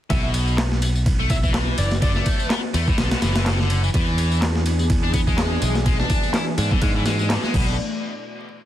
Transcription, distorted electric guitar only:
0.10 B2
1.20 A3
1.30 F#3
1.43 E3
2.02 D3
2.15 A3
2.50 B3
2.74 A3
2.87 A2
2.98 D3
3.12 B2
3.22 E3
3.36 E3
3.46 A2
3.60 D3
3.84 E3
3.94 E3
5.04 D4
5.14 B3
5.27 G#3
5.86 G#3
5.99 D4
6.34 E4
6.58 D4
6.71 D3
6.82 G#3
6.95 E3
7.06 G#3
7.19 G#3
7.30 D3
7.43 G#3
7.54 B2

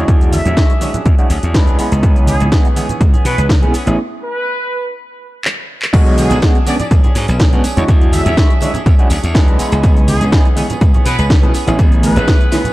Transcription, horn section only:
0.33 E5
2.28 G#4
3.25 B4
4.23 B4
6.18 G#4
6.67 D5
6.80 D5
8.13 E5
10.08 G#4
11.06 B4
12.03 B4

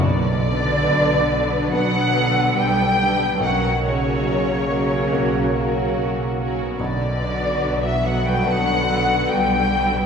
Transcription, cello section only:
0.03 D3
1.73 F#3
2.57 G3
3.41 F#3
3.84 C#3
6.79 D3
7.84 E3
8.05 F#3
8.26 G3
8.46 F#3
9.30 G3

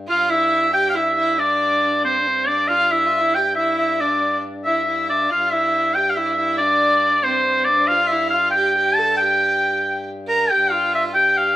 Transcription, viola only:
0.08 F4
0.30 E4
0.73 G4
0.95 E4
1.17 E4
1.38 D4
2.04 C4
2.21 D4
2.27 C4
2.48 D4
2.70 F4
2.91 E4
3.06 F4
3.21 E4
3.36 G4
3.57 E4
4.01 D4
4.66 E4
4.87 E4
5.10 D4
5.31 F4
5.53 E4
5.96 G4
6.17 E4
6.38 E4
6.60 D4
7.26 C4
7.48 C4
7.69 D4
7.91 F4
8.12 E4
8.33 F4
8.56 G4
8.77 G4
8.98 A4
9.20 G4
10.27 A#4
10.50 G4
10.72 F4
11.15 G4

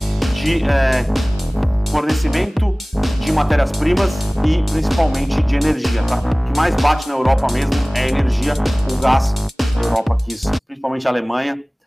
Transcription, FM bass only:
Already playing: G#1
0.22 G#1
0.59 G#1
1.05 G#1
1.52 G#1
2.23 A#1
2.93 G#1
3.16 G#1
3.50 G#1
3.97 G#1
4.34 G#1
4.80 G#1
5.27 G#1
5.98 A#1
6.21 B1
6.68 G#1
7.25 G#1
7.72 G#1
8.09 G#1
8.55 G#1
9.02 G#1
9.73 A#1
10.43 G#1

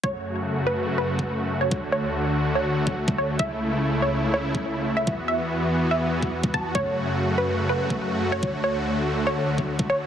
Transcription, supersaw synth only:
0.04 F#2 C#3 A3 F#4
1.71 D2 D3 A3 F#4
3.39 C#2 C#3 E4
5.07 E2 E3 B3 F#4
6.75 F#2 C#3 A3
8.43 D2 D3

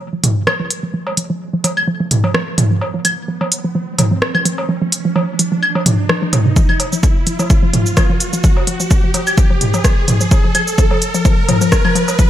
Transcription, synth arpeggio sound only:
0.13 F3
0.24 F3
0.47 F3
0.60 F3
0.83 F3
0.94 F3
1.17 F3
1.30 F3
1.53 F3
1.64 F3
1.88 F3
2.00 F3
2.24 F3
2.34 F3
2.58 F3
2.71 F3
2.94 F3
3.05 F3
3.28 F3
3.41 F3
3.64 F3
3.75 F3
3.99 F3
4.11 F3
4.35 F3
4.45 F3
4.69 F3
4.82 F3
5.05 F3
5.16 F3
5.39 F3
5.52 F3
5.75 F3
5.86 F3
6.10 F3
6.22 F3
6.46 C3
6.56 F3
6.69 F3
6.93 F3
7.03 F3
7.27 F3
7.39 F3
7.63 F3
7.73 F3
7.97 F3
8.10 F3
8.33 F3
8.44 F3
8.67 F3
8.80 F3
9.03 F3
9.14 F3
9.38 F3
9.50 F3
9.74 F3
9.84 F3
10.08 F3
10.21 F3
10.44 F3
10.55 F3
10.78 F3
10.91 F3
11.14 F3
11.25 F3
11.49 F3
11.61 F3
11.85 F3
11.95 F3
12.19 F3

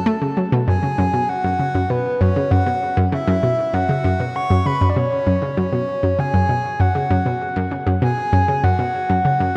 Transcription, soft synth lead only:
Already playing: A5
0.68 G#5
1.29 F#5
1.90 B4
2.21 C#5
2.51 F#5
3.13 E5
3.74 F#5
4.36 C#6
4.66 B5
4.89 D5
4.97 C#5
5.58 C#5
6.20 G#5
6.81 F#5
8.03 G#5
8.64 F#5
9.25 F#5

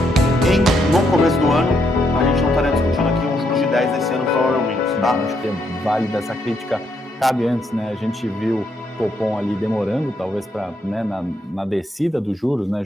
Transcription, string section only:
Already playing: B2 G#3 E4
2.98 C#3 A3
5.04 F#4
7.35 B2 G#3 E4

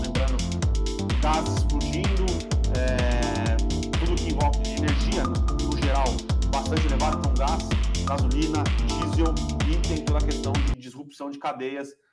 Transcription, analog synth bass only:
0.04 F1
0.15 F1
0.39 F2
0.62 G2
0.99 G2
1.23 A#2
1.34 G1
1.46 G2
1.57 G2
1.70 D2
2.28 E2
2.51 G2
2.64 G2
2.88 G2
3.12 A#2
3.23 G1
3.35 G2
3.70 E2
3.82 G1
3.93 G1
4.06 E2
4.30 G1
4.41 F2
4.77 F2
5.00 A2
5.11 F1
5.24 F2
5.48 C2
6.06 C2
6.29 F2
6.42 F2
6.66 F2
6.89 A2
7.01 F1
7.13 F2
7.48 C2
7.60 F1
7.71 F1
7.95 F2
8.18 G2
8.55 G2
8.78 A#2
8.90 G1
9.02 G2
9.13 G2
9.26 D2
9.84 E2
10.07 G2
10.21 G2
10.44 G2
10.68 A#2

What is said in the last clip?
Lembrando, gás explodindo, é, tudo que envolve energia, no geral, bastante elevado, então gás, gasolina, diesel e tem toda a questão de disrupção de cadeias